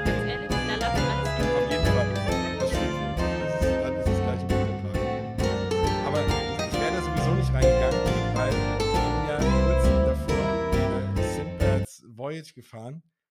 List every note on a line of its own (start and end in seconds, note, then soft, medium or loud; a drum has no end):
0.00 0.46 G#4 medium
0.00 0.51 F5 medium
0.05 0.32 A#1 medium
0.05 0.17 D3 medium
0.05 0.17 F3 medium
0.05 0.17 G#3 medium
0.05 0.18 A#3 loud
0.05 0.17 D4 medium
0.05 0.18 F4 medium
0.05 0.18 G#4 loud
0.05 0.18 A#4 loud
0.34 muted upright bass stroke soft
0.50 0.93 B1 medium
0.50 0.72 B2 medium
0.50 0.72 F3 medium
0.50 0.72 B3 medium
0.50 0.73 D4 medium
0.50 0.77 G#4 medium
0.50 0.73 G#4 medium
0.50 0.73 B4 medium
0.50 0.80 D5 loud
0.79 0.94 A#4 medium
0.79 0.94 F5 loud
0.94 1.37 C#2 medium
0.94 1.06 B2 medium
0.94 1.06 F3 medium
0.94 1.07 B3 medium
0.94 1.07 D4 medium
0.94 1.07 G#4 medium
0.94 1.21 B4 medium
0.94 1.07 B4 medium
0.94 1.23 F5 medium
1.22 1.37 G#4 medium
1.22 1.40 E5 medium
1.39 1.82 D2 medium
1.39 1.61 B2 medium
1.39 1.61 F3 medium
1.39 1.61 B3 medium
1.39 1.62 D4 medium
1.39 1.65 G#4 medium
1.39 1.62 G#4 medium
1.39 1.62 B4 medium
1.39 1.71 D5 medium
1.66 1.80 G#4 medium
1.71 1.86 E5 loud
1.82 2.26 G2 loud
1.82 1.96 B2 medium
1.82 1.96 F3 medium
1.82 1.96 B3 medium
1.82 1.96 D4 medium
1.82 2.09 G#4 medium
1.82 1.96 G#4 medium
1.86 1.97 B4 loud
1.86 2.14 D5 medium
2.11 2.26 G4 medium
2.15 2.29 D5 medium
2.27 2.71 F2 medium
2.27 2.50 F3 medium
2.27 2.50 C4 medium
2.27 2.51 D#4 medium
2.27 2.54 A4 medium
2.27 2.51 A4 medium
2.32 2.59 D#5 loud
2.56 2.63 D#4 medium
2.60 2.65 C5 medium
2.72 3.15 D2 medium
2.72 2.84 F3 medium
2.72 2.84 C4 medium
2.72 2.85 D#4 loud
2.72 3.14 F4 medium
2.72 2.85 A4 medium
2.72 3.19 D5 loud
3.16 3.60 D#2 medium
3.16 3.39 F3 medium
3.16 3.39 C4 medium
3.16 4.02 D#4 medium
3.16 3.40 D#4 medium
3.16 3.40 A4 medium
3.16 4.03 C5 medium
3.61 4.04 F2 loud
3.61 3.73 F3 medium
3.61 3.74 C4 medium
3.61 3.74 D#4 medium
3.61 3.74 A4 medium
4.05 4.49 F#2 medium
4.05 4.28 D3 medium
4.05 4.28 A3 medium
4.05 4.28 C4 medium
4.05 4.28 F#4 medium
4.05 4.28 A4 medium
4.49 4.93 G2 medium
4.49 4.61 D3 medium
4.49 4.62 A3 medium
4.49 4.62 C4 medium
4.49 4.62 F#4 medium
4.49 4.62 A4 medium
4.94 5.38 A2 medium
4.94 5.16 D3 medium
4.94 5.17 A3 medium
4.94 5.17 C4 medium
4.94 5.17 F#4 medium
4.94 5.17 A4 medium
5.38 5.82 F#2 medium
5.38 5.51 D3 medium
5.38 5.51 A3 medium
5.38 5.51 C4 medium
5.38 5.67 D4 medium
5.38 5.51 F#4 medium
5.38 5.51 A4 medium
5.43 5.71 A#4 medium
5.70 5.84 C4 medium
5.70 5.84 A4 medium
5.83 6.26 G2 medium
5.83 6.06 D3 medium
5.83 6.06 F3 medium
5.83 6.06 A#3 medium
5.83 6.11 A#3 medium
5.83 6.06 D4 medium
5.83 6.06 G4 medium
5.87 6.12 G4 medium
6.13 6.28 D4 medium
6.13 6.30 A#4 medium
6.27 6.71 F2 medium
6.27 6.40 D3 medium
6.27 6.40 F3 medium
6.27 6.40 A#3 medium
6.27 6.40 D4 medium
6.27 6.40 G4 medium
6.27 6.55 A#4 medium
6.27 6.56 F5 medium
6.57 6.64 G4 medium
6.57 6.64 D#5 medium
6.72 7.15 D2 medium
6.72 6.95 D3 medium
6.72 6.95 F3 medium
6.72 6.95 A#3 medium
6.72 6.95 D4 medium
6.72 7.41 F4 medium
6.72 6.95 G4 medium
6.72 7.42 D5 medium
7.16 7.60 C2 medium
7.16 7.29 D3 medium
7.16 7.29 F3 medium
7.16 7.29 A#3 medium
7.16 7.29 D4 medium
7.16 7.29 G4 medium
7.60 7.88 A#1 medium
7.60 7.83 D3 medium
7.60 7.84 F3 medium
7.60 7.84 A#3 medium
7.60 7.84 D4 medium
7.60 7.88 F4 medium
7.60 7.84 G4 medium
7.60 7.89 C5 loud
7.89 8.05 D4 medium
7.89 8.07 A#4 medium
7.89 muted upright bass stroke soft
8.05 8.48 A1 loud
8.05 8.17 D3 medium
8.05 8.18 F3 medium
8.05 8.18 A#3 medium
8.05 8.18 D4 medium
8.05 8.32 F4 medium
8.05 8.18 G4 medium
8.05 8.35 D5 loud
8.34 8.49 D#4 medium
8.34 8.50 C5 medium
8.50 8.93 G1 medium
8.50 8.72 D3 medium
8.50 8.72 F3 medium
8.50 8.73 A#3 medium
8.50 8.73 D4 medium
8.50 8.77 D4 medium
8.50 8.73 G4 medium
8.50 8.79 A#4 medium
8.79 8.94 C4 medium
8.79 8.94 A4 loud
8.94 9.21 A#1 loud
8.94 9.06 D3 medium
8.94 9.06 F3 medium
8.94 9.06 A#3 medium
8.94 9.07 D4 medium
8.94 9.37 D4 medium
8.94 9.07 G4 loud
8.94 9.37 A#4 medium
9.23 muted upright bass stroke soft
9.38 9.82 C2 medium
9.38 9.61 C3 medium
9.38 9.61 G3 medium
9.38 9.61 A#3 medium
9.38 10.08 E4 medium
9.38 9.62 E4 medium
9.38 9.62 G4 medium
9.38 10.09 C5 medium
9.83 10.26 D2 medium
9.83 9.95 C3 medium
9.83 9.96 G3 medium
9.83 9.96 A#3 medium
9.83 9.96 E4 medium
9.83 9.96 G4 medium
10.27 10.71 E2 medium
10.27 10.50 C3 medium
10.27 10.50 G3 medium
10.27 10.50 A#3 medium
10.27 10.97 E4 medium
10.27 10.51 E4 medium
10.27 10.51 G4 medium
10.27 10.97 A#4 loud
10.72 11.15 G2 medium
10.72 10.84 C3 medium
10.72 10.84 G3 medium
10.72 10.84 A#3 medium
10.72 10.85 E4 medium
10.72 10.85 G4 medium
11.16 11.59 F2 medium
11.16 11.38 F3 medium
11.16 11.39 C4 medium
11.16 11.39 D#4 medium
11.16 11.39 A4 medium
11.60 11.85 G2 medium
11.60 11.72 F3 medium
11.60 11.72 C4 medium
11.60 11.73 D#4 medium
11.60 11.73 A4 medium